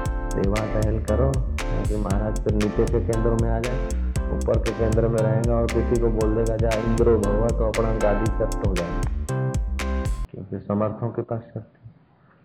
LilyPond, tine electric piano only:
\new Staff \with { instrumentName = "Tine electric piano" } { \time 4/4 \key f \major \tempo 4 = 117 << { r1 | r1 | r1 | r1 |
r2. c'''4 | } \\ { <c' d' f' a' c''>8 r8 <c' d' f' a' d''>8 r8 <c' d' f' a' d''>8 r8 <c' d' f' a' c''>8 r8 | <a c' f' a' c''>8 r8 <a c' f' a' d''>8 r8 <a c' f' a' c''>8 r8 <a c' f' a' c''>8 r8 | <g c' e' g' c''>8 r8 <g c' e' g' c''>8 r8 <g c' e' g' bes'>8 r8 <g c' e' g' c''>8 r8 | <a c' f' a' c''>8 r8 <a c' f' a' c''>8 r8 <a c' f' a' c''>8 r8 <a c' f' a' c''>8 <c' d' f' a' c''>8~ |
<c' d' f' a' c''>8 r8 <c' d' f' a' c''>8 r8 <g c' e' g' c''>8 r8 <g c' e' g' c''>8 r8 | } >> }